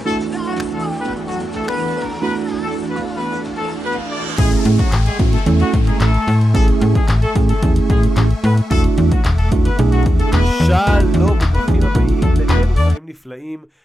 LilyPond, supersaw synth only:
\new Staff \with { instrumentName = "Supersaw synth" } { \time 4/4 \key a \major \tempo 4 = 111 << { <e, fis' a'>1~ | <e, fis' a'>1 | gis''1~ | gis''1 |
r1 | r1 | } \\ { <e d'>1~ | <e d'>1 | <a e''>1~ | <a e''>1~ |
<a e''>1~ | <a e''>1 | } >> }